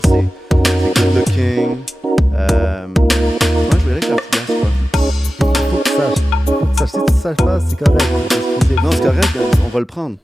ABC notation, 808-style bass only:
X:1
M:4/4
L:1/16
Q:1/4=98
K:Ebdor
V:1 name="808-style bass" clef=bass
G,,2 z F,,3 G,,2 G,,2 z4 D,,2 | E,,2 z D,,3 E,,2 E,,2 z4 C,,2 | D,,3 C,,3 z2 D,,3 C,,2 z D,, z | =E,,3 _E,,3 z2 =E,,3 _E,,2 z =E,, z |]